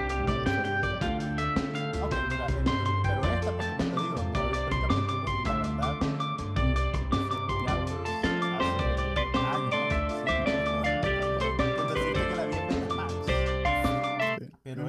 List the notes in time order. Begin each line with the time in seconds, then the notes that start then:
Already playing: C2 C3 G3 D4 G4
0.09 G4 C5, closed hi-hat
0.27 C2 G3 D5, kick, closed hi-hat
0.46 G2 G5, snare, closed hi-hat
0.64 C3 G5, closed hi-hat
0.83 G4 D5, kick, closed hi-hat
1.01 D2 D3 F4, kick, closed hi-hat
1.20 A4, closed hi-hat
1.38 A3 E5, closed hi-hat
1.56 D3, snare, closed hi-hat
1.74 A2 F5, closed hi-hat
1.93 D2 F4, closed hi-hat
2.11 C2 C3 G4 C5, kick, closed hi-hat
2.30 C5, closed hi-hat
2.48 C2 G3, kick, closed hi-hat
2.66 G2 C3 C6, snare, closed hi-hat
2.85 D3 C6, closed hi-hat
3.04 E3 G5, kick, closed hi-hat
3.23 F2 F3 F4 D5, kick, closed hi-hat
3.42 A4, closed hi-hat
3.60 A3 A5, closed hi-hat
3.79 F3, snare, closed hi-hat
3.97 C3 D6, closed hi-hat
4.16 F2 F4, closed hi-hat
4.35 C2 C3 G4 D5, kick, closed hi-hat
4.53 C5 D5, closed hi-hat
4.71 C2 G3 C6, kick, closed hi-hat
4.90 G2 D6, snare, closed hi-hat
5.09 C3 D6, closed hi-hat
5.27 G4 C6, kick, closed hi-hat
5.45 D2 D3 F4 E5, kick, closed hi-hat
5.64 closed hi-hat
5.82 A3 D6, closed hi-hat
6.01 D3 F3, snare, closed hi-hat
6.20 D6, closed hi-hat
6.38 G2 D3, closed hi-hat
6.56 C2 C3 G4 D5, kick, closed hi-hat
6.76 C5 D5, closed hi-hat
6.94 C2 G3, muted clean electric guitar stroke, kick, closed hi-hat
7.12 G2 D6, snare, closed hi-hat
7.31 C3 D6, closed hi-hat
7.49 G4 C6, kick, closed hi-hat
7.67 F2 F3 F4 D5, kick, closed hi-hat
7.87 A4, closed hi-hat
8.05 A3 A5, closed hi-hat
8.23 F3 F4 A4, snare, closed hi-hat
8.28 F3
8.42 D6, muted steel-string acoustic guitar stroke, closed hi-hat
8.60 F2 G3 G4 C5, snare
8.64 F4
8.79 C2 D5, muted steel-string acoustic guitar stroke, kick, closed hi-hat
8.97 G4 D5, closed hi-hat
9.16 G3 B3 B4 D5 C6, kick, closed hi-hat
9.34 C3 G3 G4 C5 D6, snare, closed hi-hat
9.53 C3 G4 D6, closed hi-hat
9.71 A3 D4 A4 D5 C6, closed hi-hat
9.90 D2 D3 E5, kick, closed hi-hat
10.09 F4, closed hi-hat
10.27 D2 A3 C4 C5 E5 D6, closed hi-hat
10.46 D2 F3 A3 A4 D5, snare, closed hi-hat
10.66 E3 D6, closed hi-hat
10.84 D3 D4 D5 F5, closed hi-hat
11.03 C2 C3 G3 G4 D5, kick, closed hi-hat
11.22 G4 D5, closed hi-hat
11.40 G3 A3 A4 C5 C6, closed hi-hat
11.59 C3 G3 G4 C5 D5 D6, snare, closed hi-hat
11.78 C3 E4 D6, closed hi-hat
11.88 G4
11.95 G3 D4 G4 B4 C6, kick, closed hi-hat
12.14 F2 F3 A3 A4 C5 D5, kick, closed hi-hat
12.34 F4, closed hi-hat
12.52 F2 A3 A5, closed hi-hat
12.71 F2 A4, snare, closed hi-hat
12.90 C3 F4 D6, closed hi-hat
13.09 D4, closed hi-hat
13.27 C2 C3 G3 G4 C5 D5, kick, closed hi-hat
13.46 D5, closed hi-hat
13.65 G3 D4 D5 F5 C6, kick, closed hi-hat
13.84 C3 C5 D6, snare, closed hi-hat
14.02 C3 G4 D6, closed hi-hat
14.20 A3 A4 E5 C6, closed hi-hat